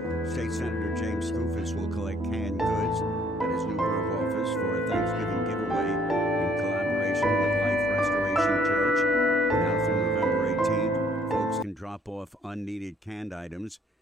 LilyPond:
<<
  \new Staff \with { instrumentName = "Clarinet" } { \time 6/8 \key a \minor \tempo 4. = 52 e'2~ e'8 r8 | r4. a'8 c''8 b'8 | a'4. d''4.~ | d''4. b'4. |
c''2~ c''8 r8 | }
  \new Staff \with { instrumentName = "Grand piano" } { \time 6/8 \key a \minor r2. | <a' a''>4 <b' b''>8 <c'' c'''>4. | <f' f''>4 <g' g''>8 <a' a''>4. | <b' b''>4 <d'' d'''>8 <e'' e'''>4. |
<a' a''>4 <b' b''>8 <c'' c'''>4 <a' a''>8 | }
  \new Staff \with { instrumentName = "Grand piano" } { \time 6/8 \key a \minor e,8 a8 <b e'>8 e,8 gis8 <b e'>8 | a,,8 a8 c'8 e'8 c'8 a8 | a,,8 b8 d'8 f'8 d'8 b8 | gis,,8 b8 d'8 e'8 d'8 b8 |
a,,8 a8 c'8 e'8 c'8 a8 | }
>>